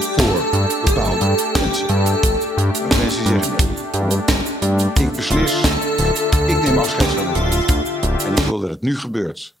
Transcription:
0.00 4.92 A3 medium
0.00 8.53 D4 medium
0.00 0.21 G4 loud
0.00 4.92 G4 medium
0.00 closed hi-hat medium
0.00 cabasa medium
0.19 0.32 G1 loud
0.19 0.87 A4 loud
0.19 kick loud
0.19 snare loud
0.19 closed hi-hat loud
0.19 cabasa medium
0.36 cabasa soft
0.53 0.66 G2 medium
0.53 closed hi-hat medium
0.70 closed hi-hat medium
0.70 cabasa medium
0.87 1.13 G1 loud
0.87 1.57 A4 loud
0.87 kick loud
0.87 closed hi-hat loud
0.87 cabasa medium
1.05 cabasa soft
1.21 1.34 G2 medium
1.21 closed hi-hat medium
1.38 closed hi-hat medium
1.38 cabasa medium
1.55 1.68 G1 loud
1.55 1.91 G4 loud
1.55 kick loud
1.55 snare loud
1.55 closed hi-hat loud
1.55 cabasa medium
1.73 cabasa medium
1.89 2.15 G2 loud
1.89 2.58 A4 loud
1.89 closed hi-hat medium
2.06 closed hi-hat medium
2.06 cabasa medium
2.23 2.36 G1 loud
2.23 kick loud
2.23 closed hi-hat loud
2.23 cabasa medium
2.41 cabasa soft
2.57 2.70 G2 loud
2.57 closed hi-hat medium
2.75 closed hi-hat medium
2.75 cabasa medium
2.91 3.05 G1 medium
2.91 kick loud
2.91 snare loud
2.91 closed hi-hat loud
2.91 cabasa medium
3.09 cabasa soft
3.26 3.39 G2 medium
3.26 closed hi-hat medium
3.42 closed hi-hat medium
3.42 cabasa medium
3.59 3.73 G1 medium
3.59 kick loud
3.59 closed hi-hat loud
3.59 cabasa medium
3.77 cabasa soft
3.94 4.20 G2 medium
3.94 closed hi-hat medium
4.11 closed hi-hat medium
4.11 cabasa medium
4.28 4.41 G1 medium
4.28 kick loud
4.28 snare loud
4.28 closed hi-hat loud
4.28 cabasa medium
4.46 cabasa soft
4.62 4.88 G2 medium
4.62 closed hi-hat medium
4.79 closed hi-hat medium
4.79 cabasa medium
4.96 5.09 D2 loud
4.96 8.53 D3 medium
4.96 8.53 F4 medium
4.96 7.66 A4 medium
4.96 8.53 E5 medium
4.96 kick loud
4.96 closed hi-hat medium
4.96 cabasa medium
5.14 cabasa soft
5.30 5.43 D1 loud
5.30 5.66 F4 loud
5.30 closed hi-hat medium
5.47 closed hi-hat medium
5.47 cabasa medium
5.64 5.77 D2 medium
5.64 6.32 A4 loud
5.64 kick loud
5.64 snare loud
5.64 closed hi-hat loud
5.64 cabasa medium
5.82 cabasa medium
5.98 6.11 D1 loud
5.98 closed hi-hat medium
6.15 closed hi-hat medium
6.15 cabasa medium
6.32 6.58 D2 loud
6.32 7.02 A4 loud
6.32 kick loud
6.32 closed hi-hat medium
6.32 cabasa medium
6.50 cabasa soft
6.66 6.80 D1 medium
6.66 closed hi-hat medium
6.84 closed hi-hat medium
6.84 cabasa medium
7.00 7.13 D2 loud
7.00 7.34 G4 loud
7.00 kick loud
7.00 snare loud
7.00 closed hi-hat medium
7.00 cabasa medium
7.18 cabasa medium
7.35 7.61 D1 loud
7.35 7.99 F4 medium
7.35 closed hi-hat medium
7.52 closed hi-hat medium
7.52 cabasa medium
7.68 7.82 D2 loud
7.68 8.53 G4 medium
7.68 kick loud
7.68 closed hi-hat medium
7.68 cabasa medium
7.86 cabasa soft
8.03 8.16 D1 loud
8.03 closed hi-hat medium
8.20 closed hi-hat medium
8.20 cabasa medium
8.37 8.50 D2 medium
8.37 kick loud
8.37 snare loud
8.37 closed hi-hat medium
8.37 cabasa medium

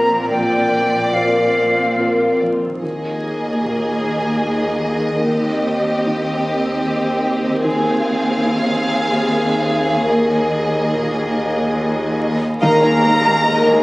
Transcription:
0.00 0.26 A#1 soft
0.00 2.58 A#1 medium
0.00 0.33 F2 soft
0.00 0.29 A#2 medium
0.00 2.58 A#2 medium
0.00 0.56 A#3 soft
0.00 0.71 C4 soft
0.00 1.12 C4 soft
0.00 0.34 F4 soft
0.00 1.11 F4 soft
0.00 2.41 F4 soft
0.00 0.30 A#4 soft
0.00 1.14 A#4 soft
0.00 0.33 C5 soft
0.00 1.55 C5 soft
0.00 0.29 A#5 medium
0.30 2.79 A#1 soft
0.30 2.86 A#2 soft
0.30 2.41 D5 medium
0.30 1.15 G5 medium
0.72 1.40 F2 soft
0.72 2.86 C4 soft
1.14 2.60 C4 soft
1.14 1.53 F4 soft
1.14 2.60 F4 soft
1.14 1.98 A#4 soft
1.14 1.53 C5 soft
1.14 2.41 F5 medium
1.57 2.25 A#3 soft
1.57 2.86 C5 soft
1.99 2.38 F4 soft
1.99 5.30 A#4 soft
1.99 2.38 C5 soft
2.42 2.83 F2 soft
2.42 2.87 F4 soft
2.65 5.07 D#3 soft
2.69 5.23 A#3 soft
2.74 5.16 D#4 soft
2.78 5.27 G#4 soft
2.82 7.61 D#2 soft
2.82 5.23 D#2 soft
2.82 7.62 D#2 soft
2.82 5.23 A#3 soft
2.82 5.23 G#4 soft
2.82 7.61 D#5 soft
3.65 5.27 A#2 soft
5.08 7.46 D#3 soft
5.12 7.50 C4 soft
5.17 9.07 D#4 soft
5.22 7.66 G4 soft
5.26 7.61 D#2 soft
5.26 10.10 C4 medium
5.26 7.62 G4 medium
6.06 7.66 D#3 soft
7.47 9.90 D#3 soft
7.52 10.06 C4 soft
7.56 10.08 F4 soft
7.61 10.05 D#2 soft
7.61 10.03 G#4 soft
7.65 12.38 D#2 medium
7.65 12.38 G#4 medium
7.65 10.10 F5 medium
8.45 10.10 D#3 soft
9.91 12.57 D#3 soft
9.95 12.82 A#3 soft
10.00 13.03 D#4 soft
10.05 13.24 G#4 soft
10.09 12.58 D#2 soft
10.09 12.38 A#3 soft
10.09 12.39 D#5 soft
10.93 12.62 A#2 soft
12.61 13.83 D#2 medium
12.61 13.83 D#3 medium
12.61 13.83 D#3 loud
12.61 13.83 G#3 medium
12.61 12.82 G#3 medium
12.61 13.83 D#4 medium
12.61 12.82 D#4 medium
12.61 12.81 A#4 medium
12.61 13.83 A#4 medium
12.61 12.81 D#5 medium
12.61 13.46 F5 medium
12.61 13.83 A#5 loud
12.61 tam-tam medium
12.83 13.05 D#3 medium
12.83 13.83 A#3 soft
12.83 13.05 A#3 medium
12.83 13.17 D#4 medium
12.83 13.04 G#4 medium
12.83 13.02 A#4 medium
13.03 13.26 G#3 medium
13.03 13.38 A#3 soft
13.03 13.83 D#4 medium
13.03 13.26 D#4 medium
13.03 13.22 A#4 medium
13.03 13.24 D#5 medium
13.24 13.46 D#3 medium
13.24 13.46 A#3 medium
13.24 13.58 D#4 soft
13.24 13.45 G#4 medium
13.24 13.45 A#4 medium
13.44 13.66 G#3 medium
13.44 13.66 D#4 medium
13.44 13.79 G#4 medium
13.44 13.83 A#4 medium
13.44 13.65 A#4 medium
13.44 13.83 D#5 medium
13.44 13.65 D#5 medium
13.66 13.83 D#3 medium
13.66 13.83 A#3 medium
13.66 13.83 G#4 medium
13.66 13.83 A#4 medium

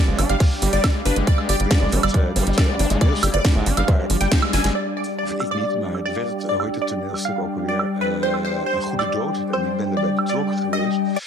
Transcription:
0.00 4.74 G3 medium
0.00 11.20 D4 medium
0.00 11.20 G4 medium
0.00 11.20 D5 medium
0.00 6.27 F5 medium
0.08 0.14 G1 medium
0.08 0.15 F3 medium
0.08 0.20 G#3 loud
0.19 0.25 G1 loud
0.19 0.26 F3 medium
0.19 0.29 D4 medium
0.19 open hi-hat loud
0.19 high woodblock soft
0.29 0.36 G1 medium
0.29 0.37 G3 medium
0.29 0.41 F5 medium
0.29 closed hi-hat medium
0.40 0.45 F3 loud
0.40 kick loud
0.40 closed hi-hat medium
0.62 0.69 G1 loud
0.62 0.95 G3 loud
0.62 0.72 G3 medium
0.62 open hi-hat loud
0.73 0.79 G1 medium
0.73 0.83 G3 medium
0.73 0.90 D5 loud
0.73 closed hi-hat medium
0.84 0.91 G3 medium
0.84 kick loud
0.84 snare loud
0.84 closed hi-hat medium
0.84 high woodblock medium
0.95 1.02 G#3 medium
1.05 1.12 G1 loud
1.05 1.16 D4 medium
1.05 1.17 B4 loud
1.05 open hi-hat loud
1.16 1.23 G1 medium
1.16 1.27 G#3 medium
1.16 closed hi-hat medium
1.27 1.38 G3 medium
1.27 1.39 D5 loud
1.27 kick loud
1.27 closed hi-hat medium
1.38 1.48 G#3 loud
1.38 high woodblock soft
1.49 1.55 G1 loud
1.49 1.56 G4 medium
1.49 1.61 D5 medium
1.49 open hi-hat loud
1.60 1.66 G1 medium
1.60 closed hi-hat medium
1.71 1.81 G3 loud
1.71 1.88 D5 medium
1.71 kick loud
1.71 snare loud
1.71 closed hi-hat medium
1.82 1.88 G1 medium
1.82 1.94 G#3 loud
1.92 1.99 G1 loud
1.92 2.03 D4 medium
1.92 open hi-hat loud
2.03 2.10 G1 medium
2.03 2.11 G3 medium
2.03 2.21 D5 loud
2.03 closed hi-hat medium
2.03 high woodblock medium
2.14 2.19 F3 loud
2.14 kick loud
2.14 closed hi-hat medium
2.36 2.42 G1 medium
2.36 2.46 G3 medium
2.36 2.45 B3 medium
2.36 open hi-hat loud
2.47 2.53 G1 medium
2.47 2.60 G3 medium
2.47 2.57 G3 medium
2.47 closed hi-hat medium
2.58 2.65 G3 medium
2.58 2.81 D5 loud
2.58 kick loud
2.58 snare loud
2.58 closed hi-hat medium
2.58 high woodblock soft
2.68 2.76 G#3 medium
2.68 2.75 B3 medium
2.79 2.86 G1 loud
2.79 2.86 B3 medium
2.79 2.90 D4 medium
2.79 open hi-hat loud
2.90 2.97 G1 medium
2.90 3.01 G#3 medium
2.90 2.97 D4 medium
2.90 closed hi-hat medium
3.01 3.11 G3 medium
3.01 3.08 D4 medium
3.01 3.18 D5 medium
3.01 kick loud
3.01 closed hi-hat medium
3.12 3.22 G#3 loud
3.23 3.29 G1 loud
3.23 3.30 G4 medium
3.23 open hi-hat loud
3.23 high woodblock medium
3.34 3.40 G1 medium
3.34 3.57 D5 loud
3.34 closed hi-hat medium
3.45 3.55 G3 loud
3.45 kick loud
3.45 snare loud
3.45 closed hi-hat medium
3.55 3.62 G1 medium
3.55 3.68 G#3 loud
3.66 3.73 G1 loud
3.66 3.77 D4 medium
3.66 open hi-hat loud
3.77 3.84 G1 medium
3.77 3.85 G3 medium
3.77 3.89 F5 medium
3.77 closed hi-hat medium
3.77 high woodblock soft
3.88 3.93 F3 loud
3.88 3.95 B3 medium
3.88 kick loud
3.88 closed hi-hat medium
3.99 4.06 B3 medium
4.10 4.16 G1 loud
4.10 4.17 F3 medium
4.10 open hi-hat loud
4.21 4.27 G1 medium
4.21 4.28 G3 loud
4.21 4.38 G5 loud
4.21 closed hi-hat medium
4.32 4.36 G3 medium
4.32 kick loud
4.32 snare loud
4.32 closed hi-hat medium
4.42 4.53 G#3 medium
4.42 high woodblock medium
4.53 4.60 G1 loud
4.53 4.61 D4 medium
4.53 4.65 G#5 loud
4.53 snare medium
4.53 open hi-hat loud
4.64 4.71 G1 medium
4.64 4.75 G#3 medium
4.64 snare medium
4.64 closed hi-hat medium
4.75 11.20 G3 medium
4.75 4.87 D5 medium
4.75 high woodblock soft
4.97 5.08 D5 medium
5.19 5.36 D5 medium
5.40 high woodblock medium
5.51 5.68 D5 loud
5.73 11.20 G5 medium
5.95 high woodblock soft
6.06 6.29 D5 loud
6.49 6.66 D5 medium
6.60 high woodblock medium
6.82 7.05 D5 medium
7.14 high woodblock soft
7.25 7.37 F5 medium
7.69 7.86 D5 medium
7.79 high woodblock medium
8.01 8.13 B4 loud
8.23 8.34 C5 loud
8.34 high woodblock soft
8.45 8.56 C5 medium
8.66 8.84 C5 loud
8.99 9.16 D5 loud
8.99 high woodblock medium
9.53 9.76 C5 loud
9.53 high woodblock soft
9.97 10.14 D5 medium
10.19 high woodblock medium
10.29 10.52 D5 medium
10.73 10.84 D#5 loud
10.73 high woodblock soft
11.16 11.20 D5 loud

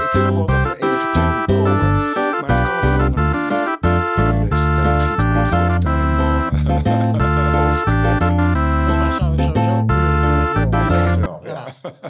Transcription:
0.00 0.29 C5 medium
0.00 0.29 E5 medium
0.14 0.41 G2 loud
0.14 0.38 C4 medium
0.14 0.38 E4 medium
0.14 0.39 G4 medium
0.48 0.62 C2 loud
0.48 0.64 G4 loud
0.48 0.64 C5 loud
0.65 0.73 F4 medium
0.65 0.73 A4 medium
0.82 0.94 C4 medium
0.82 0.94 E4 medium
0.82 1.45 E4 medium
0.82 1.45 G4 medium
0.82 0.94 G4 medium
1.15 1.29 E2 medium
1.15 1.27 C4 medium
1.15 1.27 E4 medium
1.15 1.27 A4 medium
1.48 1.75 G2 loud
1.48 1.72 C4 medium
1.48 1.72 E4 medium
1.48 1.73 G4 loud
1.65 2.13 D4 medium
1.65 2.17 A4 loud
1.82 1.95 G1 loud
2.16 2.27 B3 medium
2.16 2.28 D4 medium
2.16 2.32 D4 medium
2.16 2.33 G4 medium
2.16 2.28 G4 medium
2.33 2.41 F4 medium
2.33 2.40 A4 medium
2.49 2.63 B1 medium
2.49 2.61 B3 medium
2.49 2.61 D4 medium
2.49 2.61 F4 medium
2.49 2.96 G4 medium
2.49 3.01 B4 loud
2.82 3.10 C2 loud
2.82 3.06 B3 medium
2.82 3.06 D4 medium
2.82 3.06 G4 medium
2.99 3.08 F4 medium
2.99 3.07 A4 medium
3.16 3.30 D2 loud
3.16 3.32 F4 medium
3.16 3.32 A4 loud
3.33 3.49 D4 medium
3.33 3.49 F4 medium
3.50 3.62 A3 medium
3.50 3.62 D4 medium
3.50 3.66 D4 medium
3.50 3.67 F4 medium
3.50 3.62 F4 medium
3.67 3.75 E4 medium
3.67 3.74 G4 medium
3.83 3.97 F2 medium
3.83 3.95 A3 medium
3.83 3.95 D4 medium
3.83 3.95 F4 medium
3.83 4.31 F4 medium
3.83 4.30 A4 loud
4.17 4.44 A1 loud
4.17 4.41 A3 medium
4.17 4.41 D4 medium
4.17 4.41 F4 medium
4.51 5.05 D2 loud
4.51 5.15 F4 medium
4.51 5.20 A4 loud
4.84 5.02 A3 medium
4.84 5.02 D4 medium
4.84 5.02 F4 medium
5.18 5.45 A1 loud
5.18 5.49 D4 medium
5.18 5.53 G4 medium
5.35 5.41 A3 medium
5.35 5.41 D4 medium
5.35 5.41 F4 medium
5.51 5.85 F2 medium
5.51 5.75 A3 medium
5.51 5.75 D4 medium
5.51 5.75 F4 medium
5.51 5.68 F4 medium
5.51 5.68 A4 loud
5.70 5.77 D4 medium
5.70 5.77 F4 medium
5.85 6.39 D2 loud
5.85 6.49 C4 medium
5.85 6.49 E4 medium
6.18 6.36 C4 medium
6.18 6.37 E4 medium
6.18 6.37 A4 medium
6.52 6.79 D2 medium
6.69 6.75 C4 medium
6.69 6.75 F4 medium
6.69 6.75 A4 medium
6.85 7.21 A2 medium
6.85 7.09 C4 medium
6.85 7.10 F4 medium
6.85 7.10 A4 medium
7.19 7.73 D2 medium
7.19 7.83 F4 medium
7.19 7.89 A4 loud
7.53 7.71 D4 medium
7.53 7.71 F4 medium
7.53 7.71 A4 medium
7.87 8.14 A1 loud
7.87 8.19 D4 medium
7.87 8.18 G4 loud
8.04 8.10 D4 medium
8.04 8.10 F4 medium
8.04 8.10 A4 medium
8.20 8.54 F2 medium
8.20 8.44 D4 medium
8.20 8.44 F4 medium
8.20 8.29 F4 medium
8.20 8.44 A4 medium
8.20 8.28 A4 loud
8.38 8.54 D4 medium
8.38 8.54 F4 medium
8.54 9.08 D2 loud
8.54 9.18 C4 medium
8.54 9.18 E4 medium
8.88 9.06 C4 medium
8.88 9.06 E4 medium
8.88 9.06 A4 medium
9.21 9.48 D2 medium
9.38 9.44 C4 medium
9.38 9.44 F4 medium
9.38 9.44 A4 medium
9.55 9.90 A2 medium
9.55 9.79 C4 medium
9.55 9.79 F4 medium
9.55 9.79 A4 medium
9.89 10.43 D2 medium
9.89 10.52 F4 medium
9.89 10.58 A4 loud
10.22 10.40 D4 medium
10.22 10.40 F4 medium
10.22 10.40 A4 medium
10.56 10.83 A1 loud
10.56 10.64 D4 medium
10.56 10.63 G4 loud
10.72 10.78 D4 medium
10.72 10.89 E4 medium
10.72 10.79 F4 medium
10.72 10.88 G4 medium
10.72 10.79 A4 medium
10.89 11.23 F2 medium
10.89 11.13 D4 medium
10.89 11.13 F4 medium
10.89 11.05 F4 medium
10.89 11.05 A4 loud
10.89 11.13 C5 medium
11.06 11.14 D4 medium
11.06 11.14 F4 medium

